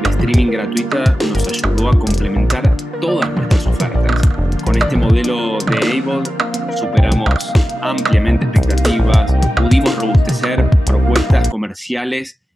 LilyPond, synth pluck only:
\new Staff \with { instrumentName = "Synth pluck" } { \time 4/4 \key c \minor \tempo 4 = 104 d'16 f'16 g'16 bes'16 bes16 r16 d'16 r16 g'16 bes'16 bes16 f'16 d'16 f'16 g'16 bes'16 | bes16 r16 d'16 r16 bes'16 d''16 bes16 f'16 d'16 f'16 bes'16 d''16 bes16 r16 d'16 r16 | bes'16 d''16 bes16 f'16 d'16 f'16 bes'16 d''16 bes16 r16 f''16 bes'16 bes16 bes16 bes'16 d''16 | r1 |
r1 | }